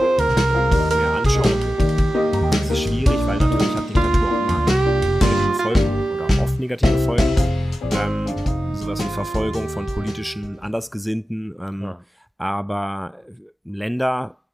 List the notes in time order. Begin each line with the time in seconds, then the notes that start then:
Already playing: C5
0.00 C4 F4 G#4 A#4
0.18 D2 A#4, ride
0.28 C2, snare
0.36 C2, snare, ride
0.54 C4 F4 G#4 F5
0.71 D#2 D#3 A#3 D#4 G4 D5, kick, open hi-hat, ride
0.78 D#5
0.90 A#4, hi-hat pedal, ride
1.24 C2 G#4, kick, ride
1.34 A#3 D#4 G4 D#5
1.43 A#1 G4, snare, ride
1.61 ride
1.78 D#3 A#3 D#4 G4 D5, kick, ride
1.89 ride
1.98 kick, ride
2.14 A#3 D#4 G4 D#5
2.33 G2 A#5, ride
2.41 D#2 G5
2.50 D2 D#5, snare, ride
2.69 A#3 D#4 G4 A#4
2.85 G#1, ride
3.06 A#1 A#2 A#3 D4 F4 D5, kick, ride
3.40 C2 D#4, kick, ride
3.50 A#3 D4 F4 D5
3.59 snare, ride
3.77 muted fingered electric bass stroke, ride
3.94 D2 A#3 D4 F4 D5, kick, ride
4.04 ride
4.14 kick, ride
4.30 A#3 D4 F4 D5
4.49 F2, ride
4.57 D2
4.67 C2 G4, snare, ride
4.85 A#3 D4 F4 D5
5.02 F1, ride
5.21 G1 G2 A#3 D4 F4 G4 D5, kick, snare, crash
5.59 F4
5.70 F#4
5.75 G1 A#3 D4 G4 D5, kick, snare
6.29 C2, kick, snare
6.83 C2 C4 E4 G4 E5, kick, snare
7.18 C2 C4 E4 G4 E5, kick, snare, crash
7.36 F1 C4 G#4 F5, kick, closed hi-hat
7.72 closed hi-hat
7.81 A#1 C4 G#4 D5
7.91 G#1 C4, snare, closed hi-hat
8.25 C4 D4 G#4 F5, closed hi-hat
8.36 G1, snare
8.44 F1 C4 D#4 G#4 F5, kick, closed hi-hat
8.81 G#1, closed hi-hat
8.99 C4 F4 G#4 F5, snare, closed hi-hat
9.34 D#2 D#3 A#3 G4 D#5, kick, closed hi-hat
9.53 G4, closed hi-hat
9.88 kick, closed hi-hat
9.96 A#1 A#3 G4 D#5
10.06 D#2, snare, closed hi-hat
10.42 A#3 G4 D#5, kick, closed hi-hat
10.53 D2, snare
10.61 C2 A#3 G4 D#5, kick, snare
10.79 snare
10.97 A#1
11.06 high tom
11.14 C2 A#3 G4 D5, mid tom
11.51 D2, floor tom
11.61 floor tom